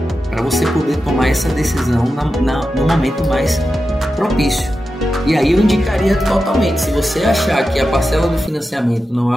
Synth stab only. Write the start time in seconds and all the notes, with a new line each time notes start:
Already playing: B3 E4 F#4 G#4
0.52 B3 E4 F#4 G#4
1.08 B3 E4 F#4 G#4
2.34 B3 D#4 G#4 B4
2.77 B3 D#4 G#4 B4
3.33 B3 D#4 G#4 B4
4.30 A#3 C#4 F#4 A#4
5.01 A#3 C#4 F#4 A#4
5.57 A#3 C#4 F#4 A#4
6.54 A#3 D#4 G4 A#4
7.25 A#3 D#4 G4 C#5
7.81 A#3 D#4 G4 C#5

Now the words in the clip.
para você poder tomar essa decisão na, na, no momento mais propício. E aí eu indicaria totalmente, se você achar que a parcela do financiamento não é